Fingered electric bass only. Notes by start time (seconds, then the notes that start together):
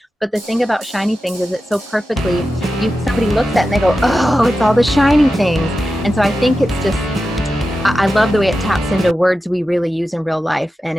2.17 E1
2.40 E1
2.63 C2
2.85 E1
3.08 F#1
3.31 D2
3.53 E1
3.75 F#1
3.98 E1
4.20 E1
4.42 C2
4.66 E1
4.88 F#1
5.11 D2
5.34 E1
5.56 F#1
5.79 E1
6.01 E1
6.24 C2
6.46 E1
6.69 F#1
6.92 D2
7.15 A1
7.39 D2
7.61 E1
7.84 E1
8.08 C2
8.30 E1
8.52 F#1
8.75 D2
8.99 A1